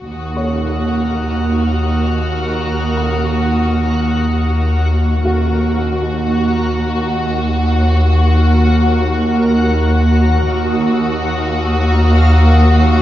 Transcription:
0.02 D#2 F#4 A#4 F#5 D#6 F#6
0.36 C#5 C#6
0.68 F6
2.97 A#5
5.24 D#2 F#4 A#4 F#5
10.44 D#2 F#4 F5 D#6 E6

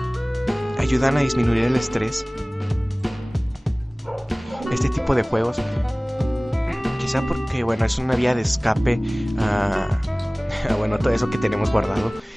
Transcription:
Already playing: B1 F#4
0.04 closed hi-hat
0.14 B4, closed hi-hat
0.35 closed hi-hat
0.47 G#1 G#4, snare, closed hi-hat
0.78 A1 B3 C4 D4 G4 A4, kick, closed hi-hat
0.99 closed hi-hat
1.11 closed hi-hat
1.31 closed hi-hat
1.43 kick, closed hi-hat
1.63 closed hi-hat
1.75 G1, snare, closed hi-hat
1.95 closed hi-hat
2.08 closed hi-hat
2.26 closed hi-hat
2.38 G2, closed hi-hat
2.60 snare
2.70 kick, closed hi-hat
2.91 closed hi-hat
3.03 G#1, snare, closed hi-hat
3.35 kick, closed hi-hat
3.55 muted upright bass stroke, closed hi-hat
3.66 A1, kick, closed hi-hat
3.99 closed hi-hat
4.18 closed hi-hat
4.30 E2, snare, closed hi-hat
4.50 closed hi-hat
4.60 B3 C4 D4 G4, closed hi-hat
4.66 F#4
4.81 kick, closed hi-hat
4.92 E2, closed hi-hat
4.97 E4
5.13 closed hi-hat
5.24 closed hi-hat
5.29 D4
5.44 closed hi-hat
5.57 G#1, snare, closed hi-hat
5.76 kick
5.84 B3
5.88 C4, closed hi-hat
6.09 closed hi-hat
6.20 A1 B3 C4 D4 F#4, kick, closed hi-hat
6.53 E4, kick, closed hi-hat
6.72 G4, closed hi-hat
6.84 C2, snare, closed hi-hat
7.04 closed hi-hat
7.15 B3 C4 D4 G4, closed hi-hat
7.36 closed hi-hat
7.47 E2, closed hi-hat
7.69 snare, closed hi-hat
7.79 B5, kick, closed hi-hat
8.00 G5, closed hi-hat
8.12 D2 E5, snare, closed hi-hat
8.45 kick, closed hi-hat
8.65 closed hi-hat
8.75 B1 A3 C#4 D4 E4, kick, closed hi-hat
9.09 closed hi-hat
9.28 closed hi-hat
9.40 F#1, snare, closed hi-hat
9.60 closed hi-hat
9.72 F#4, closed hi-hat
9.91 kick, closed hi-hat
10.03 F#1, closed hi-hat
10.07 E4
10.25 closed hi-hat
10.35 D4, closed hi-hat
10.56 closed hi-hat
10.68 G#1, snare, closed hi-hat
10.99 A1 G3 B3 C4 D4 F#4, kick, closed hi-hat
11.21 closed hi-hat
11.32 closed hi-hat
11.52 closed hi-hat
11.64 E4, kick, closed hi-hat
11.84 A4, closed hi-hat
11.96 D2, snare, closed hi-hat
12.15 closed hi-hat

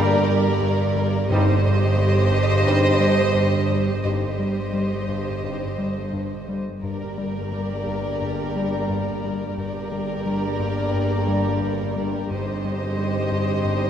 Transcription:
Already playing: G1 G2 G3 A#3 D4 G4 A#4 D5 D6 G6
0.29 G3
0.62 G2
0.96 G3
1.30 G1 G2 G3 C4 D#4 G4 C5 D#5
1.65 G3
1.98 G3
2.32 G2
2.66 G2 G3 C4 D#4
3.00 G3
3.34 G2
3.70 G3
4.04 G1 G2 G3 C4 D#4 G4 C5 D#5
4.39 G3
4.73 G3
5.09 G2
5.43 G2 G3 C4 D#4
5.79 G3
6.13 G2
6.49 G3
6.82 G1 G2 G3 A#3 D4 G4 A#4 D5
7.18 G3
7.53 G3
7.87 G2
8.22 G2
8.56 G3
8.90 G2
9.24 G3
9.57 G1 G2 G3 A#3 D4 G4 A#4 D5
9.92 G3
10.26 G3
10.60 G2
10.94 G2
11.28 G3
11.62 G2
11.96 G3
12.29 G1 G2 G3 C4 D#4 G4 C5 D#5
12.65 G3
12.98 G3
13.31 G2
13.65 G2

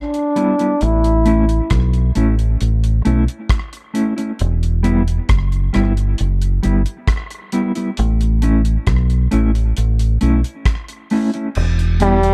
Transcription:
Already playing: D4
0.14 closed hi-hat
0.36 G3 B3 E4, closed hi-hat
0.59 G3 B3 E4, closed hi-hat
0.81 A1 E4, closed hi-hat
1.04 closed hi-hat
1.25 A3 C#4 E4, closed hi-hat
1.49 closed hi-hat
1.70 B1, kick, cross-stick, closed hi-hat
1.93 closed hi-hat
2.15 A1 A3 C#4 E4, closed hi-hat
2.39 closed hi-hat
2.61 A1, closed hi-hat
2.84 closed hi-hat
3.05 B1 A3 C#4 E4, closed hi-hat
3.28 closed hi-hat
3.49 kick, cross-stick, closed hi-hat
3.73 closed hi-hat
3.94 A3 C#4 E4, closed hi-hat
4.16 A3 C#4 E4, closed hi-hat
4.39 E1, closed hi-hat
4.63 closed hi-hat
4.83 G3 B3 E4, closed hi-hat
5.08 closed hi-hat
5.29 F#1, kick, cross-stick, closed hi-hat
5.52 closed hi-hat
5.73 G1 G3 B3 E4, cross-stick, closed hi-hat
5.97 closed hi-hat
6.18 F#1, closed hi-hat
6.42 closed hi-hat
6.63 G1 G3 B3 E4, closed hi-hat
6.86 closed hi-hat
7.07 kick, cross-stick, closed hi-hat
7.30 closed hi-hat
7.52 G3 B3 E4, closed hi-hat
7.75 G3 B3 E4, closed hi-hat
7.97 A1, closed hi-hat
8.21 closed hi-hat
8.42 A3 C#4 E4, closed hi-hat
8.65 closed hi-hat
8.87 B1, kick, cross-stick, closed hi-hat
9.10 closed hi-hat
9.31 A1 A3 C#4 E4, closed hi-hat
9.55 closed hi-hat
9.77 A1, closed hi-hat
9.99 closed hi-hat
10.21 B1 A3 C#4 E4, closed hi-hat
10.44 closed hi-hat
10.65 kick, cross-stick, closed hi-hat
10.88 closed hi-hat
11.10 A3 C#4 E4, open hi-hat
11.34 A3 C#4 E4, closed hi-hat
11.55 E1, crash
11.79 closed hi-hat
12.00 G3 B3 E4, closed hi-hat
12.23 closed hi-hat

